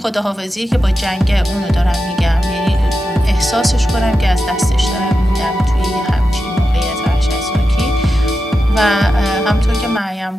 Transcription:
0, 0, Header, 1, 4, 480
1, 0, Start_track
1, 0, Tempo, 487805
1, 709, Time_signature, 4, 2, 24, 8
1, 9814, End_track
2, 0, Start_track
2, 0, Title_t, "Violin section"
2, 0, Program_c, 0, 48
2, 707, Note_on_c, 0, 67, 75
2, 707, Note_on_c, 0, 74, 68
2, 707, Note_on_c, 0, 81, 84
2, 4272, Note_off_c, 0, 67, 0
2, 4272, Note_off_c, 0, 74, 0
2, 4272, Note_off_c, 0, 81, 0
2, 4308, Note_on_c, 0, 67, 78
2, 4308, Note_on_c, 0, 78, 74
2, 4308, Note_on_c, 0, 83, 87
2, 6210, Note_off_c, 0, 67, 0
2, 6210, Note_off_c, 0, 83, 0
2, 6228, Note_on_c, 0, 86, 88
2, 6229, Note_on_c, 0, 85, 77
2, 8349, Note_off_c, 0, 78, 0
2, 8368, Note_off_c, 0, 85, 0
2, 8388, Note_on_c, 0, 79, 72
2, 8389, Note_on_c, 0, 69, 79
2, 9814, Note_off_c, 0, 69, 0
2, 9814, Note_off_c, 0, 79, 0
2, 9814, Note_off_c, 0, 86, 0
2, 9814, End_track
3, 0, Start_track
3, 0, Title_t, "Ambient pad"
3, 0, Program_c, 1, 92
3, 711, Note_on_c, 1, 64, 72
3, 922, Note_on_c, 1, 69, 85
3, 1033, Note_on_c, 1, 74, 81
3, 1632, Note_on_c, 1, 78, 88
3, 4312, Note_on_c, 1, 55, 81
3, 6231, Note_off_c, 1, 55, 0
3, 8389, Note_off_c, 1, 78, 0
3, 9140, Note_on_c, 1, 79, 73
3, 9814, Note_off_c, 1, 64, 0
3, 9814, Note_off_c, 1, 69, 0
3, 9814, Note_off_c, 1, 74, 0
3, 9814, Note_off_c, 1, 79, 0
3, 9814, End_track
4, 0, Start_track
4, 0, Title_t, "Drums"
4, 708, Note_on_c, 9, 36, 110
4, 807, Note_off_c, 9, 36, 0
4, 948, Note_on_c, 9, 46, 99
4, 1047, Note_off_c, 9, 46, 0
4, 1189, Note_on_c, 9, 36, 108
4, 1287, Note_off_c, 9, 36, 0
4, 1429, Note_on_c, 9, 46, 89
4, 1527, Note_off_c, 9, 46, 0
4, 1669, Note_on_c, 9, 36, 109
4, 1767, Note_off_c, 9, 36, 0
4, 1909, Note_on_c, 9, 46, 100
4, 2008, Note_off_c, 9, 46, 0
4, 2149, Note_on_c, 9, 36, 112
4, 2247, Note_off_c, 9, 36, 0
4, 2389, Note_on_c, 9, 46, 85
4, 2488, Note_off_c, 9, 46, 0
4, 2629, Note_on_c, 9, 36, 112
4, 2727, Note_off_c, 9, 36, 0
4, 2869, Note_on_c, 9, 46, 104
4, 2967, Note_off_c, 9, 46, 0
4, 3109, Note_on_c, 9, 36, 113
4, 3207, Note_off_c, 9, 36, 0
4, 3348, Note_on_c, 9, 46, 92
4, 3446, Note_off_c, 9, 46, 0
4, 3589, Note_on_c, 9, 36, 115
4, 3687, Note_off_c, 9, 36, 0
4, 3829, Note_on_c, 9, 36, 59
4, 3829, Note_on_c, 9, 46, 105
4, 3927, Note_off_c, 9, 36, 0
4, 3927, Note_off_c, 9, 46, 0
4, 4069, Note_on_c, 9, 36, 117
4, 4167, Note_off_c, 9, 36, 0
4, 4309, Note_on_c, 9, 46, 89
4, 4407, Note_off_c, 9, 46, 0
4, 4549, Note_on_c, 9, 36, 115
4, 4647, Note_off_c, 9, 36, 0
4, 4789, Note_on_c, 9, 46, 104
4, 4887, Note_off_c, 9, 46, 0
4, 5029, Note_on_c, 9, 36, 115
4, 5127, Note_off_c, 9, 36, 0
4, 5268, Note_on_c, 9, 46, 93
4, 5367, Note_off_c, 9, 46, 0
4, 5509, Note_on_c, 9, 36, 114
4, 5607, Note_off_c, 9, 36, 0
4, 5749, Note_on_c, 9, 46, 102
4, 5847, Note_off_c, 9, 46, 0
4, 5989, Note_on_c, 9, 36, 123
4, 6087, Note_off_c, 9, 36, 0
4, 6228, Note_on_c, 9, 46, 88
4, 6327, Note_off_c, 9, 46, 0
4, 6469, Note_on_c, 9, 36, 116
4, 6567, Note_off_c, 9, 36, 0
4, 6709, Note_on_c, 9, 46, 109
4, 6807, Note_off_c, 9, 46, 0
4, 6949, Note_on_c, 9, 36, 111
4, 7047, Note_off_c, 9, 36, 0
4, 7189, Note_on_c, 9, 46, 93
4, 7287, Note_off_c, 9, 46, 0
4, 7429, Note_on_c, 9, 36, 115
4, 7527, Note_off_c, 9, 36, 0
4, 7669, Note_on_c, 9, 36, 61
4, 7669, Note_on_c, 9, 46, 103
4, 7767, Note_off_c, 9, 36, 0
4, 7768, Note_off_c, 9, 46, 0
4, 7909, Note_on_c, 9, 36, 114
4, 8007, Note_off_c, 9, 36, 0
4, 8149, Note_on_c, 9, 46, 89
4, 8248, Note_off_c, 9, 46, 0
4, 8389, Note_on_c, 9, 36, 111
4, 8488, Note_off_c, 9, 36, 0
4, 8629, Note_on_c, 9, 46, 103
4, 8728, Note_off_c, 9, 46, 0
4, 8869, Note_on_c, 9, 36, 105
4, 8968, Note_off_c, 9, 36, 0
4, 9109, Note_on_c, 9, 46, 90
4, 9208, Note_off_c, 9, 46, 0
4, 9349, Note_on_c, 9, 36, 110
4, 9448, Note_off_c, 9, 36, 0
4, 9589, Note_on_c, 9, 46, 98
4, 9688, Note_off_c, 9, 46, 0
4, 9814, End_track
0, 0, End_of_file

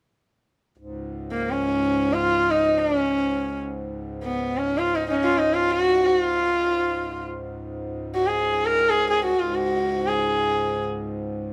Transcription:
0, 0, Header, 1, 3, 480
1, 0, Start_track
1, 0, Tempo, 500000
1, 11068, End_track
2, 0, Start_track
2, 0, Title_t, "Sarangi"
2, 0, Program_c, 0, 110
2, 1262, Note_on_c, 0, 58, 58
2, 1443, Note_on_c, 0, 61, 68
2, 1458, Note_off_c, 0, 58, 0
2, 2044, Note_on_c, 0, 65, 75
2, 2058, Note_off_c, 0, 61, 0
2, 2398, Note_on_c, 0, 63, 70
2, 2413, Note_off_c, 0, 65, 0
2, 2672, Note_on_c, 0, 62, 68
2, 2687, Note_off_c, 0, 63, 0
2, 2855, Note_off_c, 0, 62, 0
2, 2855, Note_on_c, 0, 61, 68
2, 3431, Note_off_c, 0, 61, 0
2, 4059, Note_on_c, 0, 59, 60
2, 4391, Note_on_c, 0, 61, 65
2, 4406, Note_off_c, 0, 59, 0
2, 4585, Note_on_c, 0, 65, 74
2, 4599, Note_off_c, 0, 61, 0
2, 4752, Note_on_c, 0, 63, 67
2, 4766, Note_off_c, 0, 65, 0
2, 4869, Note_off_c, 0, 63, 0
2, 4877, Note_on_c, 0, 63, 47
2, 4900, Note_on_c, 0, 61, 64
2, 4914, Note_off_c, 0, 63, 0
2, 5032, Note_on_c, 0, 65, 70
2, 5047, Note_off_c, 0, 61, 0
2, 5167, Note_on_c, 0, 63, 71
2, 5181, Note_off_c, 0, 65, 0
2, 5313, Note_on_c, 0, 65, 73
2, 5327, Note_off_c, 0, 63, 0
2, 5479, Note_on_c, 0, 66, 82
2, 5494, Note_off_c, 0, 65, 0
2, 5818, Note_off_c, 0, 66, 0
2, 5818, Note_on_c, 0, 66, 75
2, 5952, Note_off_c, 0, 66, 0
2, 5952, Note_on_c, 0, 65, 75
2, 6938, Note_off_c, 0, 65, 0
2, 7819, Note_on_c, 0, 66, 67
2, 7932, Note_on_c, 0, 68, 66
2, 7947, Note_off_c, 0, 66, 0
2, 8307, Note_on_c, 0, 70, 75
2, 8321, Note_off_c, 0, 68, 0
2, 8537, Note_on_c, 0, 68, 74
2, 8551, Note_off_c, 0, 70, 0
2, 8726, Note_off_c, 0, 68, 0
2, 8735, Note_on_c, 0, 68, 69
2, 8868, Note_off_c, 0, 68, 0
2, 8882, Note_on_c, 0, 66, 70
2, 9017, Note_on_c, 0, 65, 62
2, 9031, Note_off_c, 0, 66, 0
2, 9162, Note_on_c, 0, 66, 73
2, 9177, Note_off_c, 0, 65, 0
2, 9666, Note_on_c, 0, 68, 66
2, 9680, Note_off_c, 0, 66, 0
2, 10392, Note_off_c, 0, 68, 0
2, 11068, End_track
3, 0, Start_track
3, 0, Title_t, "Harmonium"
3, 0, Program_c, 1, 20
3, 744, Note_on_c, 1, 37, 52
3, 744, Note_on_c, 1, 44, 52
3, 8961, Note_off_c, 1, 37, 0
3, 8962, Note_off_c, 1, 44, 0
3, 8975, Note_on_c, 1, 37, 56
3, 8976, Note_on_c, 1, 44, 58
3, 11068, Note_off_c, 1, 37, 0
3, 11068, Note_off_c, 1, 44, 0
3, 11068, End_track
0, 0, End_of_file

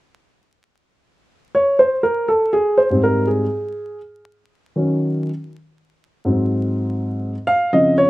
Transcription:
0, 0, Header, 1, 2, 480
1, 0, Start_track
1, 0, Key_signature, -4, "major"
1, 0, Tempo, 740741
1, 1169, Time_signature, 4, 2, 24, 8
1, 5244, End_track
2, 0, Start_track
2, 0, Title_t, "Grand piano"
2, 0, Program_c, 0, 0
2, 1002, Note_on_c, 0, 73, 89
2, 1154, Note_off_c, 0, 73, 0
2, 1160, Note_on_c, 0, 72, 85
2, 1313, Note_off_c, 0, 72, 0
2, 1316, Note_on_c, 0, 70, 81
2, 1471, Note_off_c, 0, 70, 0
2, 1480, Note_on_c, 0, 69, 78
2, 1633, Note_off_c, 0, 69, 0
2, 1639, Note_on_c, 0, 68, 84
2, 1798, Note_on_c, 0, 72, 80
2, 1809, Note_off_c, 0, 68, 0
2, 1881, Note_on_c, 0, 44, 50
2, 1888, Note_on_c, 0, 55, 48
2, 1893, Note_on_c, 0, 60, 56
2, 1952, Note_off_c, 0, 72, 0
2, 1966, Note_on_c, 0, 70, 78
2, 2116, Note_off_c, 0, 70, 0
2, 2120, Note_on_c, 0, 68, 64
2, 2221, Note_off_c, 0, 44, 0
2, 2225, Note_off_c, 0, 55, 0
2, 2227, Note_off_c, 0, 60, 0
2, 2579, Note_off_c, 0, 68, 0
2, 3082, Note_on_c, 0, 51, 47
2, 3087, Note_on_c, 0, 54, 45
2, 3090, Note_on_c, 0, 61, 57
2, 3422, Note_off_c, 0, 51, 0
2, 3424, Note_off_c, 0, 54, 0
2, 3426, Note_off_c, 0, 61, 0
2, 4049, Note_on_c, 0, 44, 48
2, 4055, Note_on_c, 0, 54, 46
2, 4056, Note_on_c, 0, 60, 50
2, 4743, Note_off_c, 0, 44, 0
2, 4746, Note_off_c, 0, 54, 0
2, 4747, Note_off_c, 0, 60, 0
2, 4841, Note_on_c, 0, 77, 93
2, 5006, Note_on_c, 0, 49, 49
2, 5009, Note_on_c, 0, 75, 87
2, 5010, Note_off_c, 0, 77, 0
2, 5014, Note_on_c, 0, 53, 46
2, 5014, Note_on_c, 0, 60, 54
2, 5158, Note_off_c, 0, 75, 0
2, 5170, Note_on_c, 0, 73, 89
2, 5244, Note_off_c, 0, 49, 0
2, 5244, Note_off_c, 0, 53, 0
2, 5244, Note_off_c, 0, 60, 0
2, 5244, Note_off_c, 0, 73, 0
2, 5244, End_track
0, 0, End_of_file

